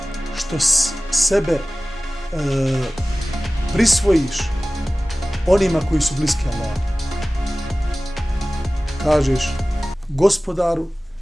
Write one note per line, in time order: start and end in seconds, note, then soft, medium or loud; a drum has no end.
0.00 0.12 C#2 loud
0.00 0.34 C#3 medium
0.00 1.05 C#3 medium
0.00 0.11 G#3 medium
0.00 0.35 G#3 medium
0.00 0.11 C#4 medium
0.00 0.35 C#4 medium
0.00 1.05 C#4 medium
0.00 0.11 F4 medium
0.00 0.35 F4 medium
0.00 1.05 F4 medium
0.00 1.05 G#4 medium
0.00 0.11 C#5 medium
0.00 0.36 C#5 loud
0.00 0.11 F5 medium
0.00 closed hi-hat soft
0.00 riser medium
0.14 0.47 C#2 loud
0.14 0.37 G#3 medium
0.14 0.37 C#4 medium
0.14 0.37 F4 medium
0.14 0.37 C#5 medium
0.14 0.37 F5 loud
0.14 closed hi-hat medium
0.26 closed hi-hat soft
0.37 0.58 C#3 medium
0.37 0.58 G#3 medium
0.37 0.59 C#4 medium
0.37 0.59 F4 medium
0.37 0.59 C#5 medium
0.37 open hi-hat loud
0.50 0.83 C#2 loud
0.50 0.64 G#3 medium
0.50 0.64 C#4 medium
0.50 0.64 F4 medium
0.50 0.64 C#5 medium
0.50 0.64 F5 medium
0.50 closed hi-hat soft
0.61 1.06 C#3 medium
0.61 1.06 G#3 medium
0.61 1.06 C#4 medium
0.61 1.06 F4 medium
0.61 1.06 C#5 medium
0.61 closed hi-hat medium
0.73 closed hi-hat soft
0.85 1.06 C#2 medium
0.85 0.99 G#3 medium
0.85 0.99 C#4 medium
0.85 0.99 F4 medium
0.85 0.99 C#5 medium
0.85 0.99 F5 loud
0.85 open hi-hat loud
0.97 closed hi-hat soft
1.09 1.23 G#3 medium
1.09 1.23 C#4 medium
1.09 1.23 F4 medium
1.09 1.23 C#5 medium
1.09 1.23 F5 medium
1.44 1.65 G#3 medium
1.44 1.65 C#4 medium
1.44 1.65 F4 medium
1.44 1.65 C#5 medium
1.44 1.65 F5 medium
1.68 2.00 G#3 medium
1.68 2.00 C#4 medium
1.68 2.00 F4 medium
1.68 2.00 C#5 medium
1.68 2.00 F5 medium
2.03 2.26 G#3 medium
2.03 2.26 C#4 medium
2.03 2.26 F4 medium
2.03 2.26 C#5 medium
2.03 2.26 F5 loud
2.39 2.53 G#3 medium
2.39 2.53 C#4 medium
2.39 2.53 F4 medium
2.39 2.53 C#5 medium
2.39 2.53 F5 medium
2.50 snare medium
2.66 snare medium
2.74 2.88 G#3 medium
2.74 2.88 C#4 medium
2.74 2.88 F4 medium
2.74 2.88 C#5 medium
2.74 2.88 F5 loud
2.82 snare loud
2.98 3.31 C#2 medium
2.98 9.94 C#3 medium
2.98 3.12 G#3 medium
2.98 9.94 C#4 medium
2.98 3.12 C#4 medium
2.98 9.94 F4 medium
2.98 3.12 F4 medium
2.98 9.94 G#4 loud
2.98 3.12 C#5 medium
2.98 3.12 F5 medium
2.98 kick loud
2.98 closed hi-hat medium
2.98 crash loud
2.98 tambourine soft
2.98 downlifter medium
3.10 closed hi-hat soft
3.21 open hi-hat loud
3.21 tambourine medium
3.33 3.54 C#2 medium
3.33 3.54 G#3 medium
3.33 3.54 C#4 medium
3.33 3.54 F4 medium
3.33 3.54 C#5 medium
3.33 3.54 F5 medium
3.33 closed hi-hat soft
3.33 tambourine soft
3.45 kick loud
3.45 clap loud
3.45 closed hi-hat loud
3.45 tambourine soft
3.57 3.90 C#2 loud
3.57 3.89 G#3 medium
3.57 3.89 C#4 medium
3.57 3.89 F4 medium
3.57 3.89 C#5 medium
3.57 3.89 F5 medium
3.57 closed hi-hat soft
3.69 open hi-hat medium
3.69 tambourine medium
3.80 closed hi-hat soft
3.80 tambourine soft
3.92 4.13 C#2 loud
3.92 4.15 G#3 medium
3.92 4.15 C#4 medium
3.92 4.15 F4 medium
3.92 4.15 C#5 medium
3.92 4.15 F5 loud
3.92 kick loud
3.92 closed hi-hat medium
3.92 tambourine soft
4.04 closed hi-hat soft
4.16 open hi-hat loud
4.16 tambourine medium
4.28 closed hi-hat soft
4.28 tambourine soft
4.39 4.61 C#2 medium
4.39 4.60 G#3 medium
4.39 4.60 C#4 medium
4.39 4.60 F4 medium
4.39 4.60 C#5 medium
4.39 4.60 G#5 loud
4.39 kick loud
4.39 clap loud
4.39 closed hi-hat medium
4.39 tambourine soft
4.51 closed hi-hat soft
4.63 4.84 C#2 medium
4.63 4.84 G#3 medium
4.63 4.84 C#4 medium
4.63 4.84 F4 medium
4.63 4.84 C#5 medium
4.63 4.84 G#5 loud
4.63 open hi-hat medium
4.63 tambourine medium
4.75 closed hi-hat soft
4.75 tambourine soft
4.87 5.20 C#2 medium
4.87 5.01 C#5 medium
4.87 5.01 F5 medium
4.87 kick loud
4.87 closed hi-hat medium
4.87 tambourine soft
4.98 closed hi-hat soft
5.10 clap medium
5.10 open hi-hat loud
5.10 tambourine medium
5.22 5.43 C#2 loud
5.22 5.43 G#3 medium
5.22 5.43 C#4 medium
5.22 5.43 F4 medium
5.22 5.43 C#5 medium
5.22 5.43 F5 medium
5.22 closed hi-hat soft
5.22 tambourine soft
5.34 kick loud
5.34 clap loud
5.34 closed hi-hat medium
5.34 tambourine soft
5.46 5.79 C#2 loud
5.46 5.78 G#3 medium
5.46 5.78 C#4 medium
5.46 5.78 F4 medium
5.46 5.78 C#5 medium
5.46 5.78 F5 medium
5.46 closed hi-hat soft
5.57 open hi-hat medium
5.57 tambourine medium
5.69 closed hi-hat soft
5.69 tambourine soft
5.81 6.02 C#2 loud
5.81 6.04 G#3 medium
5.81 6.04 C#4 medium
5.81 6.04 C#5 medium
5.81 6.04 F5 loud
5.81 kick loud
5.81 closed hi-hat loud
5.81 tambourine soft
5.93 closed hi-hat soft
6.05 open hi-hat loud
6.05 tambourine medium
6.17 closed hi-hat soft
6.17 tambourine soft
6.28 6.50 C#2 medium
6.28 6.49 G#3 medium
6.28 6.49 C#4 medium
6.28 6.49 F4 medium
6.28 6.49 C#5 medium
6.28 6.49 G#5 loud
6.28 kick loud
6.28 clap loud
6.28 closed hi-hat medium
6.40 closed hi-hat soft
6.52 6.73 C#2 medium
6.52 6.73 G#3 medium
6.52 6.73 C#4 medium
6.52 6.73 F4 medium
6.52 6.73 C#5 medium
6.52 6.73 G#5 loud
6.52 open hi-hat loud
6.52 tambourine medium
6.64 closed hi-hat soft
6.64 tambourine soft
6.76 7.09 C#2 medium
6.76 6.90 G#3 medium
6.76 6.90 C#4 medium
6.76 6.90 F4 medium
6.76 6.90 C#5 medium
6.76 6.90 F5 medium
6.76 kick loud
6.76 closed hi-hat medium
6.76 tambourine soft
6.87 closed hi-hat soft
6.99 open hi-hat loud
6.99 tambourine medium
7.11 7.32 C#2 medium
7.11 7.32 G#3 medium
7.11 7.32 C#4 medium
7.11 7.32 F4 medium
7.11 7.32 C#5 medium
7.11 7.32 F5 medium
7.11 closed hi-hat soft
7.11 tambourine soft
7.23 kick loud
7.23 clap loud
7.23 closed hi-hat medium
7.23 tambourine soft
7.35 7.68 C#2 loud
7.35 7.67 G#3 medium
7.35 7.67 C#4 medium
7.35 7.67 F4 medium
7.35 7.67 C#5 medium
7.35 7.67 F5 medium
7.35 closed hi-hat soft
7.47 open hi-hat medium
7.47 tambourine medium
7.58 closed hi-hat soft
7.58 tambourine soft
7.70 7.91 C#2 loud
7.70 7.93 G#3 medium
7.70 7.93 C#4 medium
7.70 7.93 F4 medium
7.70 7.93 C#5 medium
7.70 7.93 F5 loud
7.70 kick loud
7.70 closed hi-hat medium
7.70 tambourine soft
7.82 closed hi-hat soft
7.94 open hi-hat loud
7.94 tambourine medium
8.06 closed hi-hat soft
8.06 tambourine soft
8.17 8.39 C#2 medium
8.17 8.38 G#3 medium
8.17 8.38 C#4 medium
8.17 8.38 F4 medium
8.17 8.38 C#5 medium
8.17 8.38 G#5 loud
8.17 kick loud
8.17 clap loud
8.17 closed hi-hat medium
8.17 tambourine soft
8.29 closed hi-hat soft
8.41 8.62 C#2 medium
8.41 8.62 G#3 loud
8.41 8.62 C#4 medium
8.41 8.62 F4 medium
8.41 8.62 C#5 medium
8.41 8.62 G#5 loud
8.41 open hi-hat loud
8.41 tambourine medium
8.53 closed hi-hat soft
8.53 tambourine soft
8.65 8.98 C#2 medium
8.65 8.79 G#3 medium
8.65 8.79 C#4 medium
8.65 8.79 F4 medium
8.65 8.79 C#5 medium
8.65 8.79 F5 medium
8.65 kick loud
8.65 closed hi-hat medium
8.65 tambourine soft
8.76 closed hi-hat soft
8.88 clap medium
8.88 open hi-hat loud
8.88 tambourine medium
9.00 9.21 C#2 medium
9.00 9.21 G#3 medium
9.00 9.21 C#4 medium
9.00 9.21 F4 medium
9.00 9.21 C#5 medium
9.00 9.21 F5 medium
9.00 closed hi-hat soft
9.00 tambourine soft
9.12 kick loud
9.12 clap loud
9.12 closed hi-hat medium
9.12 tambourine soft
9.24 9.57 C#2 loud
9.24 9.56 G#3 medium
9.24 9.56 C#4 medium
9.24 9.56 F4 medium
9.24 9.56 C#5 medium
9.24 9.56 F5 medium
9.24 closed hi-hat soft
9.35 open hi-hat loud
9.35 tambourine medium
9.47 closed hi-hat soft
9.47 tambourine soft
9.59 9.80 C#2 loud
9.59 9.80 G#3 medium
9.59 9.80 C#4 medium
9.59 9.80 F4 medium
9.59 9.80 F5 loud
9.59 kick loud
9.59 closed hi-hat medium
9.59 tambourine soft
9.71 closed hi-hat soft
9.83 9.92 C#2 loud
9.83 9.92 G#3 medium
9.83 9.92 C#4 medium
9.83 9.92 F4 medium
9.83 9.92 C#5 medium
9.83 9.92 A#5 loud
9.83 open hi-hat loud
9.83 tambourine medium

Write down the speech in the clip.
što sebe e, prisvojiš onima koji su bliski Allah. Da kažeš, gospodaru,